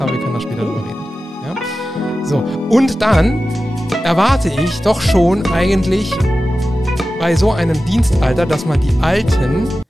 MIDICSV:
0, 0, Header, 1, 6, 480
1, 0, Start_track
1, 0, Key_signature, 4, "major"
1, 0, Tempo, 769231
1, 32, Time_signature, 4, 2, 24, 8
1, 6133, End_track
2, 0, Start_track
2, 0, Title_t, "String section"
2, 0, Program_c, 0, 48
2, 0, Note_on_c, 0, 66, 77
2, 26, Note_on_c, 0, 80, 75
2, 26, Note_on_c, 0, 87, 92
2, 1451, Note_off_c, 0, 66, 0
2, 1455, Note_off_c, 0, 80, 0
2, 1455, Note_off_c, 0, 87, 0
2, 1469, Note_on_c, 0, 71, 72
2, 1475, Note_on_c, 0, 86, 74
2, 1476, Note_on_c, 0, 80, 60
2, 1949, Note_off_c, 0, 86, 0
2, 1950, Note_off_c, 0, 80, 0
2, 1958, Note_on_c, 0, 78, 70
2, 1959, Note_on_c, 0, 81, 72
2, 1960, Note_on_c, 0, 85, 93
2, 3372, Note_off_c, 0, 71, 0
2, 3381, Note_off_c, 0, 81, 0
2, 3382, Note_off_c, 0, 85, 0
2, 3387, Note_on_c, 0, 70, 72
2, 3389, Note_on_c, 0, 85, 81
2, 3391, Note_on_c, 0, 76, 68
2, 3865, Note_off_c, 0, 70, 0
2, 3866, Note_off_c, 0, 85, 0
2, 3871, Note_on_c, 0, 69, 78
2, 3873, Note_on_c, 0, 83, 94
2, 5774, Note_off_c, 0, 83, 0
2, 5783, Note_on_c, 0, 85, 88
2, 6133, Note_off_c, 0, 69, 0
2, 6133, Note_off_c, 0, 76, 0
2, 6133, Note_off_c, 0, 78, 0
2, 6133, Note_off_c, 0, 85, 0
2, 6133, End_track
3, 0, Start_track
3, 0, Title_t, "Clean electric guitar"
3, 0, Program_c, 1, 27
3, 47, Note_on_c, 1, 73, 105
3, 973, Note_off_c, 1, 73, 0
3, 976, Note_on_c, 1, 70, 63
3, 999, Note_off_c, 1, 70, 0
3, 1004, Note_on_c, 1, 71, 89
3, 1693, Note_off_c, 1, 71, 0
3, 1962, Note_on_c, 1, 78, 118
3, 2451, Note_off_c, 1, 78, 0
3, 2458, Note_on_c, 1, 76, 103
3, 2852, Note_off_c, 1, 76, 0
3, 2855, Note_on_c, 1, 75, 84
3, 2934, Note_off_c, 1, 75, 0
3, 2934, Note_on_c, 1, 73, 94
3, 3168, Note_off_c, 1, 73, 0
3, 3171, Note_on_c, 1, 76, 107
3, 3233, Note_off_c, 1, 76, 0
3, 3411, Note_on_c, 1, 73, 91
3, 3809, Note_off_c, 1, 73, 0
3, 3816, Note_on_c, 1, 73, 88
3, 3856, Note_on_c, 1, 71, 65
3, 3857, Note_off_c, 1, 73, 0
3, 3879, Note_off_c, 1, 71, 0
3, 3892, Note_on_c, 1, 69, 90
3, 4255, Note_off_c, 1, 69, 0
3, 4289, Note_on_c, 1, 71, 89
3, 4320, Note_off_c, 1, 71, 0
3, 4376, Note_on_c, 1, 69, 76
3, 4819, Note_off_c, 1, 69, 0
3, 5814, Note_on_c, 1, 69, 100
3, 6133, Note_off_c, 1, 69, 0
3, 6133, End_track
4, 0, Start_track
4, 0, Title_t, "Tine electric piano"
4, 0, Program_c, 2, 4
4, 0, Control_c, 2, 64, 127
4, 10, Note_on_c, 2, 52, 77
4, 20, Note_on_c, 2, 56, 60
4, 33, Note_on_c, 2, 59, 72
4, 40, Control_c, 2, 64, 0
4, 41, Note_on_c, 2, 63, 72
4, 53, Note_on_c, 2, 68, 82
4, 140, Control_c, 2, 64, 127
4, 944, Note_off_c, 2, 52, 0
4, 949, Note_off_c, 2, 56, 0
4, 956, Note_off_c, 2, 59, 0
4, 960, Note_off_c, 2, 63, 0
4, 966, Note_off_c, 2, 68, 0
4, 1220, Note_on_c, 2, 52, 84
4, 1229, Note_on_c, 2, 56, 79
4, 1239, Note_on_c, 2, 59, 77
4, 1250, Note_on_c, 2, 63, 70
4, 1260, Note_on_c, 2, 66, 96
4, 1442, Note_off_c, 2, 52, 0
4, 1449, Note_on_c, 2, 52, 87
4, 1454, Note_off_c, 2, 56, 0
4, 1461, Note_on_c, 2, 56, 79
4, 1465, Note_off_c, 2, 59, 0
4, 1472, Note_on_c, 2, 59, 84
4, 1479, Control_c, 2, 64, 0
4, 1481, Note_off_c, 2, 63, 0
4, 1483, Note_on_c, 2, 62, 89
4, 1486, Note_off_c, 2, 66, 0
4, 1494, Note_on_c, 2, 68, 86
4, 1598, Control_c, 2, 64, 127
4, 1923, Note_off_c, 2, 52, 0
4, 1929, Note_off_c, 2, 56, 0
4, 1934, Note_off_c, 2, 59, 0
4, 1934, Note_on_c, 2, 52, 69
4, 1940, Note_off_c, 2, 62, 0
4, 1943, Note_on_c, 2, 57, 70
4, 1945, Note_off_c, 2, 68, 0
4, 1955, Note_on_c, 2, 59, 75
4, 1960, Control_c, 2, 64, 0
4, 1965, Note_on_c, 2, 61, 74
4, 1976, Note_on_c, 2, 66, 80
4, 2066, Control_c, 2, 64, 127
4, 2866, Note_off_c, 2, 52, 0
4, 2871, Note_off_c, 2, 57, 0
4, 2877, Note_off_c, 2, 59, 0
4, 2882, Note_off_c, 2, 61, 0
4, 2887, Note_off_c, 2, 66, 0
4, 3134, Note_on_c, 2, 52, 67
4, 3143, Note_on_c, 2, 57, 71
4, 3155, Note_on_c, 2, 59, 68
4, 3165, Note_on_c, 2, 61, 68
4, 3178, Note_on_c, 2, 64, 81
4, 3364, Note_off_c, 2, 52, 0
4, 3372, Note_on_c, 2, 52, 68
4, 3380, Note_on_c, 2, 54, 69
4, 3388, Note_off_c, 2, 57, 0
4, 3393, Note_on_c, 2, 58, 68
4, 3394, Note_off_c, 2, 59, 0
4, 3395, Note_off_c, 2, 61, 0
4, 3402, Control_c, 2, 64, 0
4, 3402, Note_on_c, 2, 61, 70
4, 3405, Note_off_c, 2, 64, 0
4, 3414, Note_on_c, 2, 65, 70
4, 3454, Note_on_c, 2, 66, 78
4, 3457, Note_off_c, 2, 65, 0
4, 3515, Control_c, 2, 64, 127
4, 3837, Note_off_c, 2, 52, 0
4, 3845, Note_on_c, 2, 52, 81
4, 3848, Note_off_c, 2, 54, 0
4, 3855, Note_off_c, 2, 58, 0
4, 3855, Note_on_c, 2, 54, 74
4, 3859, Note_off_c, 2, 61, 0
4, 3867, Note_on_c, 2, 57, 65
4, 3877, Note_on_c, 2, 59, 72
4, 3880, Note_off_c, 2, 66, 0
4, 3880, Control_c, 2, 64, 0
4, 3888, Note_on_c, 2, 66, 79
4, 3998, Control_c, 2, 64, 127
4, 4782, Note_off_c, 2, 52, 0
4, 4787, Note_off_c, 2, 54, 0
4, 4793, Note_off_c, 2, 57, 0
4, 4798, Note_off_c, 2, 59, 0
4, 4803, Note_off_c, 2, 66, 0
4, 5053, Note_on_c, 2, 52, 92
4, 5063, Note_on_c, 2, 54, 79
4, 5074, Note_on_c, 2, 57, 86
4, 5086, Note_on_c, 2, 59, 74
4, 5094, Note_on_c, 2, 64, 83
4, 5136, Note_off_c, 2, 64, 0
4, 5136, Note_on_c, 2, 66, 93
4, 5755, Note_off_c, 2, 52, 0
4, 5760, Note_off_c, 2, 54, 0
4, 5765, Note_on_c, 2, 52, 83
4, 5766, Note_off_c, 2, 57, 0
4, 5772, Note_off_c, 2, 59, 0
4, 5776, Note_on_c, 2, 54, 78
4, 5786, Note_on_c, 2, 57, 72
4, 5796, Note_on_c, 2, 61, 68
4, 5797, Note_off_c, 2, 66, 0
4, 5800, Control_c, 2, 64, 0
4, 5807, Note_on_c, 2, 66, 81
4, 5906, Control_c, 2, 64, 127
4, 6133, Note_off_c, 2, 52, 0
4, 6133, Note_off_c, 2, 54, 0
4, 6133, Note_off_c, 2, 57, 0
4, 6133, Note_off_c, 2, 61, 0
4, 6133, Note_off_c, 2, 66, 0
4, 6133, End_track
5, 0, Start_track
5, 0, Title_t, "Upright bass"
5, 0, Program_c, 3, 32
5, 1956, Note_on_c, 3, 33, 97
5, 2409, Note_off_c, 3, 33, 0
5, 2677, Note_on_c, 3, 33, 86
5, 3370, Note_off_c, 3, 33, 0
5, 3399, Note_on_c, 3, 30, 98
5, 3622, Note_off_c, 3, 30, 0
5, 3634, Note_on_c, 3, 34, 81
5, 3860, Note_off_c, 3, 34, 0
5, 3872, Note_on_c, 3, 35, 108
5, 4327, Note_off_c, 3, 35, 0
5, 4597, Note_on_c, 3, 33, 101
5, 5290, Note_off_c, 3, 33, 0
5, 5550, Note_on_c, 3, 28, 89
5, 5794, Note_off_c, 3, 28, 0
5, 5794, Note_on_c, 3, 30, 96
5, 6133, Note_off_c, 3, 30, 0
5, 6133, End_track
6, 0, Start_track
6, 0, Title_t, "Drums"
6, 1947, Note_on_c, 9, 82, 63
6, 1951, Note_on_c, 9, 36, 109
6, 1957, Note_on_c, 9, 42, 80
6, 2009, Note_off_c, 9, 82, 0
6, 2014, Note_off_c, 9, 36, 0
6, 2019, Note_off_c, 9, 42, 0
6, 2183, Note_on_c, 9, 82, 50
6, 2215, Note_on_c, 9, 42, 64
6, 2245, Note_off_c, 9, 82, 0
6, 2277, Note_off_c, 9, 42, 0
6, 2346, Note_on_c, 9, 82, 45
6, 2356, Note_on_c, 9, 42, 45
6, 2408, Note_off_c, 9, 82, 0
6, 2419, Note_off_c, 9, 42, 0
6, 2424, Note_on_c, 9, 82, 73
6, 2431, Note_on_c, 9, 42, 81
6, 2446, Note_on_c, 9, 37, 106
6, 2486, Note_off_c, 9, 82, 0
6, 2494, Note_off_c, 9, 42, 0
6, 2509, Note_off_c, 9, 37, 0
6, 2670, Note_on_c, 9, 82, 48
6, 2676, Note_on_c, 9, 36, 79
6, 2694, Note_on_c, 9, 42, 63
6, 2732, Note_off_c, 9, 82, 0
6, 2738, Note_off_c, 9, 36, 0
6, 2756, Note_off_c, 9, 42, 0
6, 2914, Note_on_c, 9, 42, 90
6, 2914, Note_on_c, 9, 82, 63
6, 2976, Note_off_c, 9, 42, 0
6, 2976, Note_off_c, 9, 82, 0
6, 3150, Note_on_c, 9, 82, 50
6, 3154, Note_on_c, 9, 36, 90
6, 3168, Note_on_c, 9, 42, 62
6, 3212, Note_off_c, 9, 82, 0
6, 3217, Note_off_c, 9, 36, 0
6, 3230, Note_off_c, 9, 42, 0
6, 3312, Note_on_c, 9, 82, 40
6, 3374, Note_off_c, 9, 82, 0
6, 3390, Note_on_c, 9, 82, 66
6, 3401, Note_on_c, 9, 37, 98
6, 3402, Note_on_c, 9, 42, 84
6, 3452, Note_off_c, 9, 82, 0
6, 3464, Note_off_c, 9, 37, 0
6, 3464, Note_off_c, 9, 42, 0
6, 3634, Note_on_c, 9, 82, 53
6, 3637, Note_on_c, 9, 42, 59
6, 3696, Note_off_c, 9, 82, 0
6, 3700, Note_off_c, 9, 42, 0
6, 3797, Note_on_c, 9, 82, 52
6, 3859, Note_off_c, 9, 82, 0
6, 3869, Note_on_c, 9, 82, 60
6, 3870, Note_on_c, 9, 36, 113
6, 3872, Note_on_c, 9, 42, 82
6, 3931, Note_off_c, 9, 82, 0
6, 3932, Note_off_c, 9, 36, 0
6, 3934, Note_off_c, 9, 42, 0
6, 4110, Note_on_c, 9, 82, 51
6, 4131, Note_on_c, 9, 42, 59
6, 4173, Note_off_c, 9, 82, 0
6, 4193, Note_off_c, 9, 42, 0
6, 4264, Note_on_c, 9, 82, 45
6, 4276, Note_on_c, 9, 42, 45
6, 4326, Note_off_c, 9, 82, 0
6, 4338, Note_off_c, 9, 42, 0
6, 4345, Note_on_c, 9, 82, 72
6, 4351, Note_on_c, 9, 42, 82
6, 4366, Note_on_c, 9, 37, 100
6, 4408, Note_off_c, 9, 82, 0
6, 4413, Note_off_c, 9, 42, 0
6, 4428, Note_off_c, 9, 37, 0
6, 4588, Note_on_c, 9, 82, 47
6, 4595, Note_on_c, 9, 36, 80
6, 4614, Note_on_c, 9, 42, 65
6, 4650, Note_off_c, 9, 82, 0
6, 4657, Note_off_c, 9, 36, 0
6, 4676, Note_off_c, 9, 42, 0
6, 4830, Note_on_c, 9, 82, 68
6, 4832, Note_on_c, 9, 42, 82
6, 4892, Note_off_c, 9, 82, 0
6, 4895, Note_off_c, 9, 42, 0
6, 4983, Note_on_c, 9, 36, 96
6, 5045, Note_off_c, 9, 36, 0
6, 5068, Note_on_c, 9, 82, 47
6, 5073, Note_on_c, 9, 36, 87
6, 5088, Note_on_c, 9, 42, 62
6, 5131, Note_off_c, 9, 82, 0
6, 5135, Note_off_c, 9, 36, 0
6, 5150, Note_off_c, 9, 42, 0
6, 5225, Note_on_c, 9, 82, 41
6, 5287, Note_off_c, 9, 82, 0
6, 5304, Note_on_c, 9, 82, 61
6, 5322, Note_on_c, 9, 37, 102
6, 5322, Note_on_c, 9, 42, 81
6, 5367, Note_off_c, 9, 82, 0
6, 5384, Note_off_c, 9, 37, 0
6, 5384, Note_off_c, 9, 42, 0
6, 5459, Note_on_c, 9, 36, 83
6, 5521, Note_off_c, 9, 36, 0
6, 5547, Note_on_c, 9, 36, 91
6, 5547, Note_on_c, 9, 82, 51
6, 5557, Note_on_c, 9, 42, 59
6, 5609, Note_off_c, 9, 36, 0
6, 5610, Note_off_c, 9, 82, 0
6, 5619, Note_off_c, 9, 42, 0
6, 5710, Note_on_c, 9, 82, 52
6, 5772, Note_off_c, 9, 82, 0
6, 5782, Note_on_c, 9, 82, 62
6, 5792, Note_on_c, 9, 36, 109
6, 5797, Note_on_c, 9, 42, 77
6, 5844, Note_off_c, 9, 82, 0
6, 5854, Note_off_c, 9, 36, 0
6, 5860, Note_off_c, 9, 42, 0
6, 6022, Note_on_c, 9, 82, 54
6, 6054, Note_on_c, 9, 42, 65
6, 6084, Note_off_c, 9, 82, 0
6, 6116, Note_off_c, 9, 42, 0
6, 6133, End_track
0, 0, End_of_file